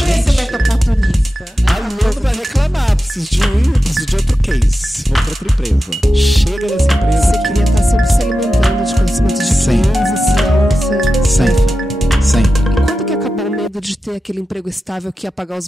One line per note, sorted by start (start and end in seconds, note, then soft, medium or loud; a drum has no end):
0.00 closed hi-hat soft
0.03 0.23 G#1 medium
0.03 closed hi-hat soft
0.06 closed hi-hat soft
0.08 closed hi-hat soft
0.11 closed hi-hat medium
0.14 closed hi-hat medium
0.16 closed hi-hat soft
0.27 0.36 C#2 medium
0.27 kick loud
0.27 closed hi-hat medium
0.31 closed hi-hat soft
0.34 closed hi-hat soft
0.38 closed hi-hat medium
0.42 closed hi-hat soft
0.45 closed hi-hat soft
0.45 claves soft
0.54 claves soft
0.60 1.10 A#1 medium
0.60 claves medium
0.65 closed hi-hat medium
0.65 claves medium
0.71 closed hi-hat medium
0.81 kick loud
0.81 closed hi-hat medium
0.92 kick medium
1.03 claves medium
1.14 1.23 A#1 medium
1.14 kick loud
1.14 closed hi-hat medium
1.25 closed hi-hat medium
1.36 claves soft
1.47 closed hi-hat soft
1.57 1.75 A#1 loud
1.57 closed hi-hat medium
1.68 kick medium
1.68 clap loud
1.68 closed hi-hat medium
1.90 closed hi-hat soft
2.01 kick loud
2.01 closed hi-hat medium
2.12 closed hi-hat medium
2.23 2.31 G#1 medium
2.34 closed hi-hat medium
2.45 closed hi-hat medium
2.45 claves soft
2.55 2.84 F#1 loud
2.55 kick loud
2.55 closed hi-hat medium
2.88 2.97 F#1 medium
2.88 kick loud
2.88 closed hi-hat medium
2.99 closed hi-hat medium
3.10 claves soft
3.26 closed hi-hat soft
3.31 3.49 F#1 loud
3.31 closed hi-hat soft
3.34 closed hi-hat soft
3.37 closed hi-hat soft
3.40 clap loud
3.40 closed hi-hat soft
3.42 closed hi-hat medium
3.53 3.70 C#2 medium
3.64 closed hi-hat soft
3.75 3.84 F#1 medium
3.75 kick loud
3.75 closed hi-hat soft
3.82 closed hi-hat soft
3.86 closed hi-hat medium
3.90 closed hi-hat soft
3.97 claves medium
4.08 4.58 D#1 medium
4.08 closed hi-hat medium
4.19 closed hi-hat medium
4.29 kick loud
4.29 closed hi-hat medium
4.40 kick medium
4.51 claves medium
4.62 4.70 D#1 medium
4.62 kick loud
4.62 closed hi-hat soft
4.73 closed hi-hat medium
4.84 claves soft
4.95 closed hi-hat soft
5.05 5.23 D#1 loud
5.05 closed hi-hat soft
5.16 kick medium
5.16 clap loud
5.16 closed hi-hat soft
5.19 closed hi-hat soft
5.22 closed hi-hat soft
5.24 closed hi-hat soft
5.27 closed hi-hat soft
5.30 closed hi-hat soft
5.33 closed hi-hat medium
5.35 closed hi-hat medium
5.49 kick loud
5.49 closed hi-hat soft
5.65 closed hi-hat medium
5.71 5.79 C#2 medium
5.82 closed hi-hat medium
5.92 closed hi-hat medium
5.92 claves soft
6.03 6.32 C#2 loud
6.03 7.77 G#3 medium
6.03 6.70 G#4 loud
6.03 kick loud
6.03 closed hi-hat medium
6.36 6.44 C#2 medium
6.36 kick loud
6.36 closed hi-hat soft
6.47 8.47 D#4 medium
6.47 closed hi-hat medium
6.58 claves soft
6.68 6.90 C#5 loud
6.68 closed hi-hat soft
6.79 6.96 C#2 loud
6.79 9.51 F4 medium
6.79 11.81 C#5 medium
6.79 9.51 F5 medium
6.79 closed hi-hat soft
6.90 7.57 F5 loud
6.90 clap loud
6.90 closed hi-hat medium
7.01 7.18 G#1 medium
7.12 closed hi-hat soft
7.23 7.31 C#2 medium
7.23 kick loud
7.23 closed hi-hat soft
7.34 closed hi-hat medium
7.45 claves medium
7.55 8.06 A#1 medium
7.55 7.77 D#5 loud
7.55 closed hi-hat medium
7.66 closed hi-hat medium
7.77 10.21 A#3 medium
7.77 8.22 F5 loud
7.77 kick loud
7.77 closed hi-hat medium
7.88 11.95 C#4 medium
7.88 kick medium
7.99 claves medium
8.10 8.18 A#1 medium
8.10 kick loud
8.10 closed hi-hat soft
8.21 8.44 C#5 loud
8.21 closed hi-hat medium
8.32 claves soft
8.42 8.64 D#5 loud
8.42 closed hi-hat soft
8.53 8.70 A#1 loud
8.53 closed hi-hat medium
8.64 9.25 F5 loud
8.64 kick medium
8.64 clap loud
8.64 closed hi-hat medium
8.86 closed hi-hat soft
8.89 closed hi-hat soft
8.91 closed hi-hat soft
8.94 kick loud
8.94 closed hi-hat soft
8.97 closed hi-hat medium
9.08 closed hi-hat medium
9.18 9.27 G#1 medium
9.29 closed hi-hat soft
9.40 closed hi-hat medium
9.40 claves soft
9.51 9.80 F#1 medium
9.51 11.25 G#3 medium
9.51 kick loud
9.51 closed hi-hat medium
9.84 9.92 F#1 medium
9.84 kick loud
9.84 closed hi-hat medium
9.95 10.35 F#5 loud
9.95 closed hi-hat medium
10.05 claves soft
10.16 closed hi-hat soft
10.27 10.44 F#1 loud
10.27 closed hi-hat soft
10.31 closed hi-hat soft
10.34 10.83 D#5 loud
10.34 clap loud
10.34 closed hi-hat soft
10.38 closed hi-hat medium
10.45 10.66 C#2 medium
10.45 closed hi-hat soft
10.71 10.79 F#1 medium
10.71 kick loud
10.71 closed hi-hat soft
10.81 11.13 C#5 loud
10.81 closed hi-hat medium
10.92 claves soft
11.00 11.54 D#1 medium
11.00 closed hi-hat medium
11.00 claves soft
11.07 claves medium
11.14 11.24 C5 medium
11.14 closed hi-hat medium
11.25 12.99 G3 medium
11.25 12.51 A#4 loud
11.25 kick loud
11.25 closed hi-hat medium
11.36 kick medium
11.47 closed hi-hat soft
11.47 claves medium
11.50 closed hi-hat soft
11.54 11.66 D#1 medium
11.54 kick loud
11.54 closed hi-hat soft
11.58 closed hi-hat medium
11.68 13.68 D#4 medium
11.68 closed hi-hat medium
11.79 claves soft
11.90 closed hi-hat soft
12.01 12.13 D#1 loud
12.01 13.68 F4 medium
12.01 13.68 A#4 medium
12.01 13.68 F5 medium
12.01 closed hi-hat medium
12.12 12.35 C#2 loud
12.12 kick medium
12.12 cross-stick medium
12.12 clap loud
12.12 closed hi-hat medium
12.23 cross-stick soft
12.30 12.73 G1 loud
12.30 cross-stick soft
12.34 cross-stick medium
12.34 closed hi-hat soft
12.37 cross-stick soft
12.44 kick loud
12.44 cross-stick medium
12.44 closed hi-hat medium
12.55 cross-stick medium
12.55 closed hi-hat medium
12.66 cross-stick medium
12.77 12.86 C#2 medium
12.77 cross-stick loud
12.88 cross-stick medium
12.88 closed hi-hat medium
12.88 claves medium
12.99 13.68 G#3 medium
12.99 13.39 G#4 loud
13.53 claves soft
13.64 13.68 C#5 loud